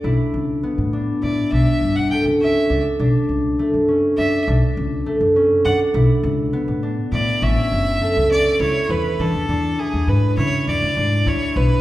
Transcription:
<<
  \new Staff \with { instrumentName = "Violin" } { \time 5/8 \key e \dorian \tempo 4 = 102 r2 d''8 | e''8. fis''16 g''8 e''8. r16 | r2 e''8 | r2 fis''8 |
r2 d''8 | e''4. d''8 cis''8 | b'8 a'4 gis'8 b'8 | cis''8 d''4 cis''8 b'8 | }
  \new Staff \with { instrumentName = "Harp" } { \time 5/8 \key e \dorian e'4 b8 d'8 e'8 | d'4 a8 cis'8 d'8 | d'4 a8 cis'8 d'8 | d'4 a8 cis'8 d'8 |
e'4 b8 d'8 e'8 | cis'4 a8 cis'8 e'8 | e'8 d'8 d'8 e'4 | e'8 d'8 d'8 e'4 | }
  \new Staff \with { instrumentName = "Upright bass" } { \clef bass \time 5/8 \key e \dorian b,,16 r16 cis,8 r16 a,8 r16 a,16 r16 | b,,16 r16 g,,8 r16 cis,8 r16 cis,16 r16 | b,,16 r16 cis,8 r16 fis,8 r16 fis,16 r16 | b,,16 r16 cis,8 r16 fis,8 r16 fis,16 r16 |
b,,16 r16 cis,8 r16 a,8 r16 a,16 r16 | a,,16 r16 fis,,8 r16 cis,8 r16 cis,16 r16 | e,8 e16 e,16 e,8 r16 e,16 gis,8 | cis8 e,16 d,16 gis,8 d,8 b,,16 r16 | }
>>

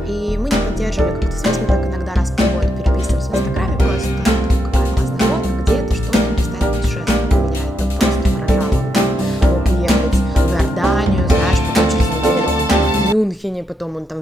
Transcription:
<<
  \new Staff \with { instrumentName = "Violin section" } { \time 4/4 \key c \mixolydian \tempo 4 = 128 r1 | r1 | r1 | r1 |
r1 | r1 | <a' a''>1 | }
  \new Staff \with { instrumentName = "Upright piano" } { \time 4/4 \key c \mixolydian <d' e' g' bes'>4 <d' e' g' bes'>4 <d' e' g' a'>4 <d' e' g' c''>8 <c' e' g' c''>8~ | <c' e' g' c''>4 <c' e' g' d''>4 <c' e' g' bes'>4 <c' e' g' c''>4 | <c' f' g' bes'>4 <c' f' g' a'>4 <c' f' g' bes'>4 <c' f' g' a'>4 | <bes d' g' a'>4 <bes d' g' bes'>4 <bes d' g' bes'>4 <bes d' g' bes'>8 <c' d' e' g'>8~ |
<c' d' e' g'>4 <c' d' e' g'>4 <c' d' e' a'>4 <c' d' e' g'>4 | <c' d' e' bes'>4 <c' d' e' bes'>4 <c' d' e' bes'>4 <c' d' e' g'>4 | <c' d' f' a'>4 <c' d' f' a'>4 <c' d' f' a'>4 <c' d' f' g'>4 | }
  \new Staff \with { instrumentName = "Upright piano" } { \clef bass \time 4/4 \key c \mixolydian e4 r2 r8 g,8~ | g,4 r2. | g,4. r2 r8 | bes,4. r2 g,8~ |
g,4 r2 r8 g,8~ | g,4 r2. | a,4. r2 r8 | }
  \new Staff \with { instrumentName = "Tonewheel organ" } { \time 4/4 \key c \mixolydian r1 | r1 | g'1~ | g'1~ |
g'2.~ g'8 a''8~ | a''1 | f'1 | }
  \new Staff \with { instrumentName = "Tonewheel organ" } { \clef bass \time 4/4 \key c \mixolydian << { r1 | r1 | <f bes c'>1 | <d bes>2.~ <d bes>8 <e c' d'>8~ |
<e c' d'>1~ | <e c' d'>1 | <d a c'>1 | } \\ { r1 | r1 | g1 | g1~ |
g1~ | g1 | f1 | } >> }
  \new Staff \with { instrumentName = "Analog synth bass" } { \clef bass \time 4/4 \key c \mixolydian e,,8 e,,8 e,,8 e,,8 e,,8 e,,8 e,,8 c,8~ | c,8 c,8 c,8 c,8 c,8 c,8 c,8 b,,8 | c,8 c,8 c,8 c,8 c,8 c8 c,8 c,8 | bes,,8 bes,,8 bes,,8 bes,,8 bes,,8 bes,8 bes,,8 c,8~ |
c,8 c,8 c,8 c,8 c,8 c8 c,8 c,8 | c,8 c,8 c,8 c,8 c,8 c8 c,8 c,8 | d,4 d,8 c,8. r16 d,8 d,8 cis,8 | }
  \new DrumStaff \with { instrumentName = "Drums" } \drummode { \time 4/4 r4 <hc sn>4 bd8 bd8 <hc sn>8 bd8 | r8 bd8 <hc sn>8 bd8 bd16 sn16 bd8 sn16 tommh16 toml16 tomfh16 | <cymc bd>8 hh8 <hc hh sn>8 <hh bd>8 <hh bd>16 <hh sn>16 <hh bd>8 <hc hh sn>8 hh8 | <hh bd>8 <hh bd>16 hh16 <hc hh sn>8 <hh bd>8 <hh bd>16 <hh sn>16 <hh bd>8 <hc hh sn>8 <hh bd>8 |
hh8 hh16 hh16 <hc hh sn>8 <hh bd>8 <hh bd>16 <hh sn>16 <hh bd>8 <hc hh sn>8 hho8 | <hh bd>8 <hh bd>8 <hc hh sn>8 <hh bd>8 <hh bd>16 hh16 <hh bd>8 sn8 toml16 tomfh16 | <cymc bd>16 hh16 <hh bd>16 hh16 <hc sn>8 <hh bd>16 hh16 hh16 sn16 hh16 hh16 <hc sn>16 hh16 hh16 hh16 | }
>>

